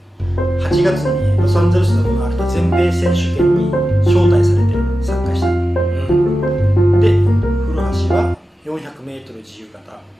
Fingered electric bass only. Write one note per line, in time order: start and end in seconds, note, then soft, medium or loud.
0.20 0.67 F1 medium
0.70 1.17 D2 medium
1.20 1.99 G1 medium
2.04 2.51 C2 medium
2.54 3.33 F2 medium
3.38 3.86 D2 medium
3.89 4.68 G1 medium
4.73 5.20 C2 medium
5.24 6.02 F2 medium
6.08 6.55 D2 medium
6.58 7.37 G1 medium
7.42 7.89 C2 medium
7.92 8.35 F2 medium